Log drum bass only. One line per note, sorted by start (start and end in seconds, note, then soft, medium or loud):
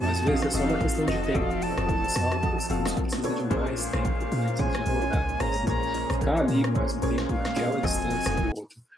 0.00 0.37 F2 loud
0.54 0.77 F1 medium
0.81 1.04 A1 loud
1.08 1.31 F1 loud
1.35 1.72 F1 loud
1.77 2.11 F1 loud
2.16 2.53 F2 loud
2.70 2.94 F1 medium
3.51 3.88 A#1 loud
3.93 4.27 A#1 loud
4.32 4.69 A#2 loud
4.86 5.10 A#1 medium
5.13 5.37 C#2 loud
5.40 5.64 G#1 medium
5.67 6.05 A#1 loud
6.10 6.44 A#1 loud
6.48 6.86 A#2 loud
7.02 7.26 A#1 loud
7.83 8.21 F1 loud
8.26 8.52 F1 loud